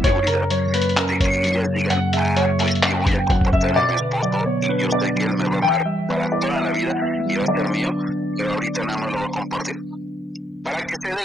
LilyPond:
<<
  \new Staff \with { instrumentName = "Grand piano" } { \time 4/4 \key b \minor \tempo 4 = 129 cis''8 ais'8 cis''8 b'8 ais'8 cis''4. | fis''8 e''8 cis''8 e''8 fis''8. g''16 fis''8 e''8 | d''8 b'8 d''8 cis''8 b'8 d''4. | g''8 e''8 b'8 d''8 e''8. fis''16 e''4 |
d''2. r4 | r1 | }
  \new Staff \with { instrumentName = "Tine electric piano" } { \clef bass \time 4/4 \key b \minor fis,8 cis8 fis8 ais8 cis'8 ais8 fis8 cis8 | fis,8 cis8 fis8 ais8 cis'8 ais8 fis8 cis8 | b,8 d8 fis8 b8 d'8 b8 fis8 d8 | e8 g8 b8 e'8 e''8 e'8 b8 g8 |
<d fis b d'>1~ | <d fis b d'>1 | }
  \new DrumStaff \with { instrumentName = "Drums" } \drummode { \time 4/4 <hh bd>8 hh8 \tuplet 3/2 { hh16 r16 r16 hh16 hh16 hh16 } <hc hh>8 <hh bd>8 hh4 | hh8 hh8 \tuplet 3/2 { hh16 r16 r16 hh16 hh16 hh16 } <hc hh>8 <hh bd>8 <hh bd>16 bd16 bd8 | r4 r4 r4 r4 | r4 r4 r4 r4 |
r4 r4 r4 r4 | r4 r4 r4 r4 | }
>>